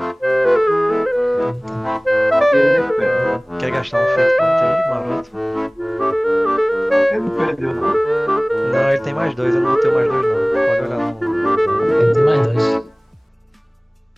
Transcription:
0.00 accordion A3 C4 F4
0.22 accordion C3, clarinet C5
0.44 accordion A3 C4 F4, clarinet B4
0.56 clarinet A4
0.67 accordion E3, clarinet G#4
0.89 accordion G#3 B3 E4, clarinet A4
1.06 clarinet C5
1.12 accordion B2, clarinet B4
1.37 accordion G#3 B3 E4
1.61 accordion A2
1.84 accordion A3 C4 E4
2.06 accordion A2, clarinet C5
2.31 accordion A3 C4 E4, clarinet E5
2.41 clarinet D5
2.53 accordion E3, clarinet C5
2.77 accordion G#3 B3 E4, clarinet B4
2.90 clarinet A4
3.01 accordion B2, clarinet C5
3.23 accordion G#3 B3 E4
3.46 accordion F2
3.70 accordion A3 C4 F4
3.93 accordion C3, clarinet D5
4.15 accordion A3 C4 F4, clarinet C5
4.39 accordion E3, clarinet E5
4.61 accordion G#3 B3 E4
4.86 accordion B2
5.08 accordion G#3 B3 E4
5.32 accordion A2
5.54 accordion A3 C#4 E4
5.77 accordion A2, clarinet F4
5.99 accordion A3 C#4 E4, clarinet G4
6.12 clarinet A4
6.23 accordion G2, clarinet A#4
6.45 accordion A#3 D4 G4, clarinet G4
6.58 clarinet A4
6.69 accordion G2, clarinet A#4
6.91 accordion A#3 D4 G4, clarinet C#5
7.14 accordion A#2
7.35 accordion A#3 D4 F4
7.59 accordion F2, clarinet F4
7.81 accordion A#3 D4 F4, clarinet G4
7.94 clarinet A4
8.04 accordion D3, clarinet A#4
8.26 accordion A3 D4 F4, clarinet G4
8.37 clarinet A4
8.49 accordion A2, clarinet A#4
8.72 accordion A3 D4 F4, clarinet C#5
8.96 accordion A2
9.17 accordion A3 C#4 E4
9.39 accordion A2, clarinet F4
9.62 accordion A3 C#4 E4, clarinet G4
9.76 clarinet A4 A#4
9.82 accordion G2, clarinet A4
9.87 clarinet A#4
10.06 accordion A#3 D4 G4, clarinet A4
10.10 clarinet G4
10.22 clarinet A4
10.31 accordion G2, clarinet A#4
10.51 accordion A#3 D4 G4
10.56 clarinet C#5
10.76 accordion A#2
10.97 accordion A#3 D4 F4
11.20 accordion F2, clarinet F4
11.27 clarinet E4
11.33 clarinet F4
11.43 accordion A#3 D4 F4, clarinet G4
11.57 clarinet A4
11.66 accordion A2, clarinet G4
11.79 clarinet A4
11.87 accordion A3 C#4 E4
11.91 clarinet A#4
12.11 accordion A2, clarinet A4
12.32 accordion A3 C#4 E4
12.55 accordion A3 C#4 E4, clarinet A4

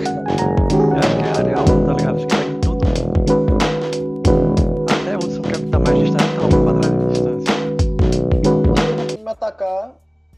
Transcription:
Already playing: fm electric piano D3 D#3 G#3 C#4 F#4 G#4 A#4
0.05 tuba F#1, fm electric piano F#5, closed hi-hat
0.26 tuba F#1, fm electric piano G#5, snare
0.38 tuba F#1, fm electric piano A#5, closed hi-hat
0.57 kick
0.70 tuba C#2, fm electric piano D#3 G#3 C#4 F#4 G4, closed hi-hat
0.80 fm electric piano G#4
0.91 tuba C#2, fm electric piano F#5
1.02 tuba A#1, fm electric piano C#5 D#5, snare, clap, closed hi-hat
1.24 snare
1.34 tuba B1, fm electric piano D#5, closed hi-hat
1.55 tuba C#2, fm electric piano F#5, snare
1.65 tuba E1, fm electric piano D#3 G#3 C#4 F#4 B4, kick, closed hi-hat
1.99 closed hi-hat
2.30 snare, clap, closed hi-hat
2.63 tuba E1, kick, closed hi-hat
2.83 tuba E1, kick, snare
2.96 closed hi-hat
3.15 kick
3.26 tuba G#1, fm electric piano D#3 G#3 C#4 F#4 B4, closed hi-hat
3.48 tuba G#1, kick
3.60 snare, clap, closed hi-hat
3.82 snare
3.93 closed hi-hat
4.24 tuba E1, fm electric piano D#3 G#3 C#4 F#4 B4, kick, closed hi-hat
4.57 kick, closed hi-hat
4.88 snare, clap, closed hi-hat
5.21 tuba E1, closed hi-hat
5.43 tuba E1, snare
5.54 tuba B1, closed hi-hat
5.73 tuba B1, kick
5.84 fm electric piano D#3 F#3 C#4 F#4 B4, closed hi-hat
5.92 fm electric piano G#3
6.19 snare, clap, closed hi-hat
6.40 tuba G#1, snare
6.49 tuba B1, fm electric piano D#3 G#3 C#4 F#4 B4, kick, closed hi-hat
6.83 closed hi-hat
7.15 closed hi-hat
7.46 snare, clap, closed hi-hat
7.79 tuba B1, kick, closed hi-hat
7.99 tuba B1, kick, snare
8.12 closed hi-hat
8.31 kick
8.42 tuba A#1, fm electric piano D#3 G#3 C#4 F#4 B4, closed hi-hat
8.64 tuba A#1, kick
8.76 snare, clap, closed hi-hat
8.98 snare
9.09 closed hi-hat

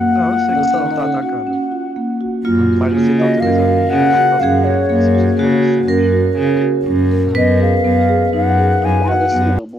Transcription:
Already playing: flute F#5
0.00 marimba A#3
0.24 marimba F4
0.49 marimba C#4
0.73 marimba D#4
0.98 marimba C#4
1.23 marimba F#4
1.47 marimba C#4
1.72 marimba F4
1.96 marimba A#3
2.21 marimba F#4
2.44 cello F#2, marimba A#3, vibraphone F4
2.70 marimba F#4
2.94 cello C#3, marimba A#3
3.19 marimba F#4, flute D#5
3.40 cello F#2, marimba C#4, vibraphone A#4, flute F5
3.68 marimba F#4
3.90 cello C#3, marimba C#4, flute F#5
4.17 marimba F#4
4.40 cello F#2, marimba C#4, vibraphone G#4, flute F5
4.64 marimba A#4, flute C#5
4.89 cello F#2, marimba A#3
5.15 marimba F#4
5.39 cello C#3, marimba A#3, vibraphone F#4
5.63 marimba F#4
5.88 cello F#2, marimba C#4, vibraphone A#4
6.12 marimba F#4
6.36 cello C#3, marimba C#4
6.62 marimba F#4
6.85 cello F#2, marimba C#4
7.11 marimba A#4
7.35 cello F#2, marimba B3, vibraphone B4, flute D#5
7.60 marimba G#4, flute F5
7.84 cello F#2, marimba B3
8.09 marimba G#4
8.33 cello F#2, marimba D#4, flute F#5
8.58 marimba G#4
8.82 cello F#2, marimba D#4, flute G#5
9.08 marimba F#4, flute F#5
9.31 cello F#2, marimba B3

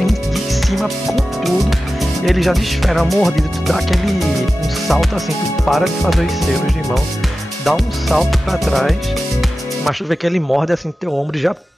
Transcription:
Already playing: tine electric piano C#3 G#3 B3 F#4, string section B3 E4 C#5
0.09 vibraphone C#5, muted fingered electric bass stroke, kick, closed hi-hat, cabasa, shaker
0.23 fingered electric bass G#1, closed hi-hat, shaker
0.36 cross-stick, open hi-hat, cabasa, shaker
0.50 fingered electric bass B1, closed hi-hat, shaker
0.63 kick, clap, closed hi-hat, shaker
0.77 closed hi-hat, shaker
0.90 vibraphone E5, open hi-hat, cabasa, shaker
1.05 closed hi-hat, low conga, cabasa, shaker
1.18 tine electric piano C#3 G#3 B3 F#4, kick, closed hi-hat, cabasa, shaker
1.32 closed hi-hat, low conga, cabasa, shaker
1.45 cross-stick, open hi-hat, low conga, cabasa, shaker
1.60 fingered electric bass C#2, closed hi-hat, shaker
1.73 kick, clap, closed hi-hat, shaker
1.87 cross-stick, closed hi-hat, shaker
2.00 fingered electric bass C#2, tine electric piano C#3 G#3 B3 E4, open hi-hat, high conga, cabasa, shaker
2.15 closed hi-hat, high conga, cabasa, shaker
2.28 fingered electric bass C#2, kick, closed hi-hat, cabasa, shaker
2.42 closed hi-hat, cabasa, shaker
2.55 fingered electric bass B1, kick, cross-stick, open hi-hat, cabasa, shaker
2.70 fingered electric bass C#2, closed hi-hat, shaker
2.83 kick, clap, closed hi-hat, cabasa, shaker
2.97 fingered electric bass C#2, closed hi-hat, shaker
3.11 string section G#3 F#4, open hi-hat, cabasa, shaker
3.25 closed hi-hat, low conga, cabasa, shaker
3.38 fingered electric bass E2, tine electric piano E3 G#3 C#4 F#4, kick, closed hi-hat, cabasa, shaker
3.52 closed hi-hat, low conga, cabasa, shaker
3.59 vibraphone F#5
3.66 vibraphone E5, cross-stick, open hi-hat, low conga, cabasa, shaker
3.80 fingered electric bass E2, closed hi-hat, shaker
3.94 kick, clap, closed hi-hat, shaker
4.08 cross-stick, closed hi-hat, shaker
4.20 fingered electric bass E2, tine electric piano E3 G#3 C#4 G#4, vibraphone D#5, open hi-hat, high conga, cabasa, shaker
4.35 closed hi-hat, high conga, cabasa, shaker
4.48 vibraphone E5, muted fingered electric bass stroke, kick, closed hi-hat, cabasa, shaker
4.63 fingered electric bass B1, closed hi-hat, shaker
4.75 cross-stick, open hi-hat, cabasa, shaker
4.90 fingered electric bass C#2, closed hi-hat, shaker
5.04 kick, clap, closed hi-hat, shaker
5.18 closed hi-hat, shaker
5.30 vibraphone G#5, open hi-hat, cabasa, shaker
5.45 closed hi-hat, low conga, cabasa, shaker
5.58 tine electric piano E3 G#3 C#4 G#4, kick, closed hi-hat, cabasa, shaker
5.73 closed hi-hat, low conga, cabasa, shaker
5.86 cross-stick, open hi-hat, low conga, cabasa, shaker
6.00 fingered electric bass E2, closed hi-hat, shaker
6.13 kick, clap, closed hi-hat, shaker
6.28 cross-stick, closed hi-hat, cabasa, shaker
6.40 fingered electric bass E2, tine electric piano E3 G#3 C#4 F#4, open hi-hat, high conga, cabasa, shaker
6.55 closed hi-hat, high conga, cabasa, shaker
6.69 fingered electric bass B1, kick, closed hi-hat, cabasa, shaker
6.82 fingered electric bass G#2, closed hi-hat, cabasa, shaker
6.96 kick, cross-stick, open hi-hat, cabasa, shaker
7.11 closed hi-hat, shaker
7.23 tine electric piano E3 G#3 C#4 B4, kick, clap, closed hi-hat, shaker
7.38 closed hi-hat, cabasa, shaker
7.52 open hi-hat, cabasa, shaker
7.65 closed hi-hat, low conga, cabasa, shaker
7.78 fingered electric bass C#2, tine electric piano C#3 G#3 B3 E4, string section B3 E4, kick, closed hi-hat, cabasa, shaker
7.93 closed hi-hat, low conga, cabasa, shaker
8.05 vibraphone E5, cross-stick, open hi-hat, low conga, cabasa, shaker
8.21 fingered electric bass C#2, closed hi-hat, shaker
8.34 kick, clap, closed hi-hat, shaker
8.48 cross-stick, closed hi-hat, cabasa, shaker
8.61 fingered electric bass C#2, tine electric piano C#3 G#3 B3 F#4, vibraphone C#5, open hi-hat, high conga, cabasa, shaker
8.75 closed hi-hat, high conga, cabasa, shaker
8.89 vibraphone C#5, kick, closed hi-hat, cabasa, shaker
9.03 fingered electric bass G#1, closed hi-hat, shaker
9.17 cross-stick, open hi-hat, cabasa, shaker
9.31 fingered electric bass B1, vibraphone B4, closed hi-hat, shaker
9.44 kick, clap, closed hi-hat, shaker
9.58 closed hi-hat, cabasa, shaker
9.71 vibraphone B4, open hi-hat, cabasa, shaker

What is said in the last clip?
em cima com tudo. Ele já desfera a mordida, tu dá aquele um salto assim, tu para de fazer os selos de mão, dá um salto para trás, mas tu vê que ele morde assim teu ombro e já